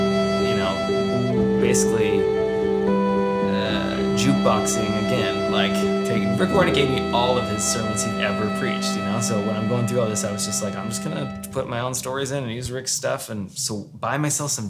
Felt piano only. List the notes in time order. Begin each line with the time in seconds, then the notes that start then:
Already playing: E2 G3 G4
0.16 E5
0.40 G4
0.64 G3
0.89 G4
1.12 B2
1.37 C2
1.61 G4
1.86 G3
2.11 G4
2.37 E5
2.62 G4
2.88 G3
3.16 G4
3.42 G2
3.70 C2
3.98 G4
4.27 G3
4.55 G4
4.86 E5
5.17 G4
5.48 G3
5.82 G4
6.16 G2
6.50 E2
6.57 E3
6.64 G3
6.71 G4
6.78 E5
6.85 G5